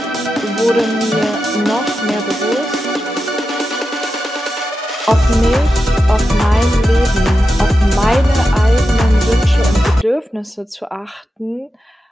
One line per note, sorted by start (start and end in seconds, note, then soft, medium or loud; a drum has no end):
0.00 1.62 G3 medium
0.00 4.64 B3 medium
0.00 1.62 E4 medium
0.00 0.07 G4 loud
0.00 1.62 B4 medium
0.00 0.20 E5 medium
0.00 0.20 G5 loud
0.00 0.20 G6 loud
0.00 closed hi-hat soft
0.00 riser medium
0.14 0.21 B4 medium
0.14 kick medium
0.14 open hi-hat loud
0.25 0.28 E4 medium
0.25 0.61 E5 medium
0.25 0.61 G5 medium
0.25 0.61 G6 medium
0.25 closed hi-hat soft
0.36 0.39 B3 medium
0.36 kick loud
0.36 snare medium
0.36 closed hi-hat medium
0.47 0.54 E5 medium
0.47 closed hi-hat medium
0.58 0.62 B4 medium
0.58 open hi-hat loud
0.68 0.73 B4 medium
0.68 1.04 E5 medium
0.68 1.04 G5 loud
0.68 1.04 G6 loud
0.68 closed hi-hat medium
0.79 0.82 G4 medium
0.79 kick loud
0.79 snare medium
0.79 closed hi-hat medium
0.90 0.93 G4 loud
0.90 closed hi-hat medium
1.01 1.05 B3 loud
1.01 open hi-hat loud
1.12 1.16 E3 medium
1.12 1.30 D5 medium
1.12 1.30 F#5 medium
1.12 1.30 F#6 medium
1.12 closed hi-hat medium
1.22 1.25 B3 medium
1.22 kick loud
1.22 snare medium
1.22 closed hi-hat medium
1.33 1.38 D4 medium
1.33 1.60 D5 medium
1.33 1.60 F#5 medium
1.33 1.60 F#6 medium
1.33 closed hi-hat medium
1.44 1.49 E4 medium
1.44 open hi-hat loud
1.55 1.59 B4 medium
1.55 closed hi-hat medium
1.66 1.68 B3 medium
1.66 4.65 D4 medium
1.66 4.65 F#4 medium
1.66 1.92 D5 medium
1.66 4.65 D5 loud
1.66 1.92 F#5 medium
1.66 1.92 F#6 medium
1.66 kick loud
1.66 snare medium
1.66 closed hi-hat medium
1.76 1.79 D4 medium
1.76 closed hi-hat soft
1.87 1.94 F#4 medium
1.87 kick medium
1.87 snare medium
1.87 open hi-hat loud
1.98 2.01 B3 medium
1.98 2.34 D5 medium
1.98 2.34 F#5 medium
1.98 2.34 F#6 medium
1.98 closed hi-hat soft
2.09 2.12 F#3 medium
2.09 kick loud
2.09 snare medium
2.09 closed hi-hat medium
2.20 2.26 B4 medium
2.20 closed hi-hat medium
2.30 2.35 F#4 medium
2.30 snare medium
2.30 open hi-hat loud
2.41 2.46 F#4 medium
2.41 2.50 D5 medium
2.41 2.50 F#5 medium
2.41 2.50 F#6 medium
2.41 closed hi-hat medium
2.52 2.55 B3 loud
2.52 2.79 D5 medium
2.52 2.79 F#5 medium
2.52 2.79 F#6 medium
2.52 kick loud
2.52 snare medium
2.52 closed hi-hat medium
2.63 2.66 D4 loud
2.63 closed hi-hat soft
2.74 2.80 F#4 medium
2.74 snare medium
2.74 open hi-hat loud
2.84 2.87 B3 medium
2.84 3.20 D5 medium
2.84 3.20 F#5 loud
2.84 3.20 F#6 medium
2.84 closed hi-hat medium
2.95 2.98 F#3 medium
2.95 kick loud
2.95 snare medium
2.95 closed hi-hat medium
3.06 3.13 B4 medium
3.06 closed hi-hat soft
3.17 3.21 F#4 medium
3.17 snare medium
3.17 open hi-hat loud
3.27 3.32 F#4 medium
3.27 3.37 D5 medium
3.27 3.37 F#5 medium
3.27 3.37 F#6 medium
3.27 closed hi-hat medium
3.38 3.41 B3 loud
3.38 3.65 D5 medium
3.38 3.65 F#5 loud
3.38 3.65 F#6 loud
3.38 kick loud
3.38 snare medium
3.38 closed hi-hat medium
3.49 3.52 D4 loud
3.49 snare medium
3.49 closed hi-hat soft
3.60 3.67 F#4 medium
3.60 kick medium
3.60 snare medium
3.60 open hi-hat loud
3.70 3.73 B3 medium
3.70 3.80 D5 medium
3.70 3.80 F#5 medium
3.70 3.80 F#6 medium
3.70 snare medium
3.70 closed hi-hat soft
3.81 3.84 B3 loud
3.81 4.08 D5 medium
3.81 4.08 F#5 loud
3.81 4.08 F#6 loud
3.81 kick loud
3.81 snare medium
3.81 closed hi-hat medium
3.92 3.95 D4 loud
3.92 snare medium
3.92 closed hi-hat medium
4.03 4.10 F#4 medium
4.03 snare loud
4.03 open hi-hat loud
4.14 4.17 B3 medium
4.14 4.23 D5 medium
4.14 4.23 F#5 medium
4.14 4.23 F#6 medium
4.14 snare medium
4.14 closed hi-hat medium
4.24 4.27 B3 loud
4.24 4.45 D5 medium
4.24 4.45 F#5 loud
4.24 4.45 F#6 medium
4.24 kick loud
4.24 snare loud
4.24 closed hi-hat medium
4.35 4.38 D4 loud
4.35 snare medium
4.35 closed hi-hat medium
4.46 4.49 B3 loud
4.46 4.66 D5 medium
4.46 4.66 F#5 loud
4.46 4.66 F#6 loud
4.46 snare loud
4.46 open hi-hat loud
4.57 4.60 D4 loud
4.57 snare medium
4.57 closed hi-hat medium
4.89 snare medium
5.00 snare medium
5.11 8.53 G3 medium
5.11 10.01 B3 medium
5.11 8.53 E4 medium
5.11 5.14 E4 loud
5.11 5.38 G4 medium
5.11 8.53 B4 loud
5.11 5.38 E5 loud
5.11 5.38 E6 loud
5.11 kick loud
5.11 closed hi-hat medium
5.11 crash loud
5.11 shaker soft
5.22 5.30 E1 medium
5.22 5.25 G4 loud
5.22 shaker soft
5.33 5.40 E1 loud
5.33 5.39 B4 medium
5.33 kick medium
5.33 open hi-hat loud
5.33 shaker medium
5.43 5.51 D1 medium
5.43 5.46 E4 medium
5.43 5.79 G4 medium
5.43 5.79 E5 loud
5.43 5.79 E6 loud
5.43 closed hi-hat medium
5.43 shaker soft
5.54 5.57 B3 medium
5.54 kick loud
5.54 clap loud
5.54 closed hi-hat medium
5.54 shaker soft
5.65 5.73 E1 medium
5.65 5.72 E5 medium
5.65 shaker soft
5.76 5.83 E1 loud
5.76 5.80 B4 medium
5.76 open hi-hat loud
5.76 shaker medium
5.87 5.94 E1 medium
5.87 6.22 G4 medium
5.87 5.91 B4 medium
5.87 6.22 E5 loud
5.87 6.22 E6 medium
5.87 closed hi-hat medium
5.87 shaker soft
5.97 6.00 G4 medium
5.97 kick loud
5.97 closed hi-hat medium
5.97 shaker soft
6.08 6.16 E1 medium
6.08 6.11 G4 loud
6.08 shaker soft
6.19 6.27 E1 loud
6.19 6.23 B3 loud
6.19 open hi-hat loud
6.19 shaker medium
6.30 6.38 E1 loud
6.30 6.34 E3 medium
6.30 6.48 B4 medium
6.30 6.48 D5 loud
6.30 6.48 D6 medium
6.30 closed hi-hat medium
6.30 shaker soft
6.41 6.43 B3 medium
6.41 kick loud
6.41 clap loud
6.41 closed hi-hat medium
6.41 shaker soft
6.51 6.59 E2 medium
6.51 6.56 D4 medium
6.51 6.78 B4 medium
6.51 6.78 D5 loud
6.51 6.78 D6 loud
6.51 shaker soft
6.62 6.70 E2 loud
6.62 6.67 E4 medium
6.62 open hi-hat loud
6.62 shaker medium
6.73 6.81 F#1 medium
6.73 6.77 B4 medium
6.73 closed hi-hat medium
6.73 shaker soft
6.84 6.86 E4 loud
6.84 7.11 E5 medium
6.84 7.11 G5 loud
6.84 7.11 G6 loud
6.84 kick loud
6.84 closed hi-hat medium
6.84 shaker soft
6.94 7.02 E1 medium
6.94 6.97 G4 loud
6.94 shaker soft
7.05 7.13 E1 loud
7.05 7.12 B4 medium
7.05 open hi-hat loud
7.05 shaker medium
7.16 7.24 D1 medium
7.16 7.19 E4 medium
7.16 7.52 E5 medium
7.16 7.52 G5 loud
7.16 7.52 G6 loud
7.16 closed hi-hat medium
7.16 shaker soft
7.27 7.30 B3 medium
7.27 kick loud
7.27 clap loud
7.27 closed hi-hat medium
7.27 shaker soft
7.38 7.45 E1 medium
7.38 7.44 E5 medium
7.38 shaker soft
7.48 7.56 E1 loud
7.48 7.53 B4 medium
7.48 open hi-hat loud
7.48 shaker medium
7.59 7.67 E1 medium
7.59 7.64 B4 medium
7.59 7.95 E5 medium
7.59 7.95 G5 loud
7.59 7.95 G6 loud
7.59 closed hi-hat medium
7.59 shaker soft
7.70 7.73 G4 medium
7.70 kick loud
7.70 closed hi-hat medium
7.70 shaker soft
7.81 7.89 E1 medium
7.81 7.84 G4 loud
7.81 shaker soft
7.92 7.99 E1 loud
7.92 7.96 B3 loud
7.92 open hi-hat loud
7.92 shaker medium
8.02 8.10 E1 medium
8.02 8.07 E3 medium
8.02 8.20 D5 medium
8.02 8.20 F#5 medium
8.02 8.20 F#6 medium
8.02 closed hi-hat medium
8.02 shaker soft
8.13 8.16 B3 medium
8.13 kick loud
8.13 clap loud
8.13 closed hi-hat medium
8.13 shaker soft
8.24 8.32 E2 medium
8.24 8.29 D4 medium
8.24 8.51 D5 medium
8.24 8.51 F#5 loud
8.24 8.51 F#6 loud
8.24 shaker soft
8.35 8.42 E2 loud
8.35 8.39 E4 medium
8.35 open hi-hat loud
8.35 shaker medium
8.45 8.53 F#1 loud
8.45 8.50 B4 medium
8.45 closed hi-hat medium
8.45 shaker soft
8.56 8.59 B3 loud
8.56 10.01 D4 medium
8.56 10.01 F#4 medium
8.56 10.01 D5 loud
8.56 8.83 D5 medium
8.56 8.83 F#5 loud
8.56 8.83 F#6 loud
8.56 kick loud
8.56 closed hi-hat medium
8.56 shaker soft
8.67 8.75 B1 medium
8.67 8.70 D4 loud
8.67 shaker soft
8.78 8.86 B1 loud
8.78 8.85 F#4 medium
8.78 kick medium
8.78 open hi-hat loud
8.78 shaker medium
8.89 8.96 A1 medium
8.89 8.92 B3 medium
8.89 9.24 D5 medium
8.89 9.24 F#5 medium
8.89 9.24 F#6 medium
8.89 closed hi-hat medium
8.89 shaker soft
9.00 9.02 F#3 medium
9.00 kick loud
9.00 clap loud
9.00 closed hi-hat medium
9.00 shaker soft
9.10 9.18 B1 medium
9.10 9.17 B4 medium
9.10 shaker soft
9.21 9.29 B1 loud
9.21 9.26 F#4 medium
9.21 open hi-hat loud
9.21 shaker medium
9.32 9.40 B1 medium
9.32 9.37 F#4 medium
9.32 9.68 D5 medium
9.32 9.68 F#5 loud
9.32 9.68 F#6 loud
9.32 shaker soft
9.43 9.45 D4 medium
9.43 kick loud
9.43 closed hi-hat medium
9.43 shaker soft
9.53 9.61 B1 medium
9.53 9.56 D4 loud
9.53 shaker soft
9.64 9.72 B1 loud
9.64 9.69 F#3 loud
9.64 open hi-hat loud
9.64 shaker medium
9.75 9.83 B1 medium
9.75 9.80 B2 medium
9.75 9.93 B4 medium
9.75 9.93 E5 medium
9.75 9.93 E6 medium
9.75 closed hi-hat medium
9.75 shaker soft
9.86 9.89 F#3 medium
9.86 kick loud
9.86 clap loud
9.86 closed hi-hat medium
9.86 shaker soft
9.97 10.01 F#1 medium
9.97 10.01 A3 medium
9.97 10.01 B4 medium
9.97 10.01 E5 loud
9.97 10.01 E6 loud
9.97 shaker soft